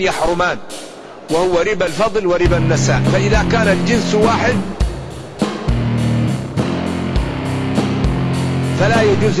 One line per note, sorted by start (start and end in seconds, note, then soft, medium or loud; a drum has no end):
0.11 closed hi-hat medium
0.70 closed hi-hat medium
1.29 closed hi-hat medium
1.87 closed hi-hat medium
2.45 3.33 C2 medium
2.45 3.33 G2 loud
2.45 3.33 C3 loud
2.45 kick loud
2.45 closed hi-hat medium
2.75 closed hi-hat medium
3.04 snare loud
3.04 closed hi-hat medium
3.34 4.20 F2 medium
3.34 4.21 C3 medium
3.34 4.22 F3 loud
3.34 kick loud
3.34 closed hi-hat medium
3.63 closed hi-hat medium
3.93 closed hi-hat medium
4.21 4.50 C2 medium
4.21 4.51 G2 medium
4.21 4.51 C3 medium
4.21 snare loud
4.21 closed hi-hat medium
4.52 closed hi-hat medium
4.80 kick loud
4.80 closed hi-hat medium
5.10 closed hi-hat medium
5.39 snare loud
5.39 closed hi-hat medium
5.68 6.26 D#2 medium
5.68 6.27 A#2 medium
5.68 6.27 D#3 loud
5.68 kick loud
5.68 closed hi-hat medium
5.98 closed hi-hat medium
6.27 6.51 C2 medium
6.27 6.51 G2 medium
6.27 closed hi-hat medium
6.57 7.15 F2 medium
6.57 7.15 C3 medium
6.57 7.16 F3 medium
6.57 snare loud
6.57 closed hi-hat medium
6.86 closed hi-hat medium
7.15 8.03 C2 medium
7.15 8.03 G2 loud
7.15 8.04 C3 loud
7.15 kick loud
7.15 closed hi-hat medium
7.45 closed hi-hat medium
7.75 snare loud
7.75 closed hi-hat medium
8.04 8.92 F2 medium
8.04 8.92 C3 medium
8.04 8.92 F3 loud
8.04 kick loud
8.04 closed hi-hat medium
8.33 closed hi-hat medium
8.63 closed hi-hat medium
8.92 9.21 C2 medium
8.92 9.21 G2 medium
8.92 9.21 C3 loud
8.92 snare loud
8.92 closed hi-hat medium
9.10 snare soft
9.22 closed hi-hat medium